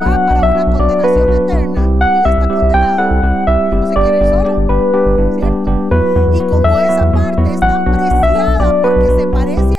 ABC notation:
X:1
M:4/4
L:1/16
Q:1/4=123
K:Bphr
V:1 name="Soft synth lead"
f3 e3 d2 B6 z2 | f2 e4 g2 f4 e4 | d6 B6 z4 | B6 e6 z2 f2- |
f3 e3 d2 B6 z2 |]
V:2 name="Tine electric piano"
[F,B,DF]2 [F,B,DF]2 [F,B,DF]2 [F,B,DF]2 [F,B,DF]2 [F,B,DF]2 [F,B,DF]2 [G,CEG]2- | [G,CEG]2 [G,CEG]2 [G,CEG]2 [G,CEG]2 [G,CEA]2 [G,CEG]2 [G,CEG]2 [G,CEG]2 | [G,B,DG]2 [G,B,DG]2 [G,B,DG]2 [G,B,DG]2 [G,B,DG]2 [G,B,DE]2 [G,B,DG]2 [G,B,DG]2 | [F,B,EF]2 [F,B,EF]2 [F,B,EF]2 [F,B,EA]2 [F,B,EF]2 [F,B,EF]2 [F,B,EF]2 [F,B,EF]2 |
[F,B,DF]2 [F,B,DF]2 [F,B,DA]2 [F,B,DF]2 [F,B,DF]2 [F,B,DF]2 [F,B,DF]2 [G,CEG]2 |]
V:3 name="Analog synth bass" clef=bass
B,,, z B,,, B,,, z B,,, B,,, z2 B,,, B,,, z B,,, z C,,2- | C,, z C,, C,, z C,, C,, z2 C,, C,, z C,, z F,,, z | G,,, z G,,, G,,, z G,,, G,,, z2 G,,, G,,, z G,,, z F,,, z | E,, z E,, E,, z E,, E,, z2 E,, E,, z E,, z A,,, z |
B,,, z B,,, B,,, z B,,, B,,, z2 B,,, B,,, z B,,, z C,,2 |]